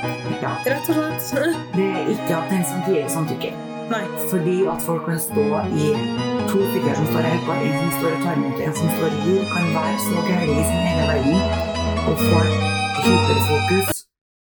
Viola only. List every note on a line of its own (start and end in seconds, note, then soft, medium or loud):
0.03 0.11 D#4 medium
0.24 0.32 D#4 medium
0.45 0.53 D#4 medium
0.67 0.75 D#4 medium
0.88 0.96 D#4 medium
1.10 1.18 D#4 medium
1.31 1.39 D#4 medium
1.52 1.60 D#4 medium
1.74 2.14 D#4 medium
2.17 2.60 D#4 medium
2.61 3.04 C#4 medium
3.05 3.26 C#4 medium
3.27 3.49 B3 soft
3.49 4.38 A#3 soft
4.40 5.07 A#3 soft
5.29 5.60 G#3 medium
5.62 5.72 F#3 medium
5.73 5.97 G#3 medium
5.95 6.18 A#3 medium
6.17 6.41 B3 medium
6.39 6.62 G#3 medium
6.61 6.81 A#3 medium
6.82 6.86 B3 medium
6.92 7.05 G#3 medium
7.03 7.24 A#3 medium
7.24 7.32 B3 medium
7.46 8.52 C#4 medium
8.76 8.88 G#3 medium
8.87 8.99 B3 medium
8.98 9.10 G#3 medium
9.09 9.19 B3 medium
9.19 9.32 G#3 medium
9.30 9.42 B3 medium
9.41 9.53 G#3 medium
9.51 9.61 B3 medium
9.62 9.74 G#3 medium
9.73 9.85 B3 medium
9.83 9.95 G#3 medium
9.94 10.04 B3 medium
10.04 10.17 G#3 medium
10.15 10.28 B3 medium
10.26 10.39 G#3 medium
10.38 10.47 B3 medium
10.48 10.60 B3 medium
10.58 10.71 G#3 medium
10.69 10.81 B3 medium
10.80 10.90 G#3 medium
10.90 11.02 B3 medium
11.01 11.13 G#3 medium
11.12 11.24 B3 medium
11.23 11.33 G#3 medium
11.33 11.46 B3 medium
11.45 11.56 G#3 medium
11.55 11.67 B3 medium
11.65 11.75 G#3 medium
11.76 11.88 B3 medium
11.86 11.98 G#3 medium
11.97 12.09 B3 medium
12.07 12.17 G#3 medium
12.18 12.38 A#3 medium
13.03 13.23 A#3 medium
13.88 13.92 D#4 medium